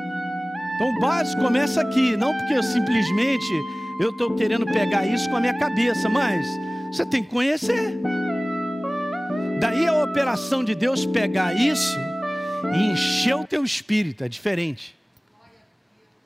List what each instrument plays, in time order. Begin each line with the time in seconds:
Already playing: reed electric piano F3 F#3 C4 D4 E4 B4, analog synth lead F#5
0.54 analog synth lead A5
0.95 reed electric piano F#3 C4 D4 E4 A4, analog synth lead F#5
1.36 reed electric piano G3 B3 C4 E4 A4
1.80 analog synth lead E5
2.21 analog synth lead G5
2.49 analog synth lead A5
2.57 analog synth lead G5
2.62 reed electric piano G3 B3 C4 E4 A4
2.66 analog synth lead F#5
2.77 analog synth lead G5
2.88 analog synth lead A5
3.05 analog synth lead C6
4.28 reed electric piano G3 B3 C4 E4 A4
4.67 reed electric piano F#3 C4 D4 E4, analog synth lead G#5
4.71 reed electric piano A4, analog synth lead A5
4.96 analog synth lead F#5
5.14 analog synth lead G5
5.55 analog synth lead A5
5.95 reed electric piano F#3 C4 D4 E4 G4
6.03 reed electric piano A4
7.62 reed electric piano G3 B3 C4 E4 A4
8.03 reed electric piano F#3 B3 D4 E4 G#4, analog synth lead F#5
8.28 analog synth lead E5
8.84 analog synth lead C#5
8.88 analog synth lead D5
9.12 analog synth lead F#5
9.29 reed electric piano F#3 B3 D4 E4 F#4, analog synth lead E5
9.37 reed electric piano G#4
10.37 analog synth lead D5
10.95 reed electric piano F#3 C4 D4 E4 A4
11.38 analog synth lead F#5
11.63 analog synth lead E5
12.22 analog synth lead D5
12.62 reed electric piano F#3 C4 D4 E4 A4, analog synth lead F#5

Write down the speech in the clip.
Então o básico começa aqui, não porque eu simplesmente eu estou querendo pegar isso com a minha cabeça, mas você tem que conhecer. Daí a operação de Deus pegar isso e encher o teu espírito, é diferente.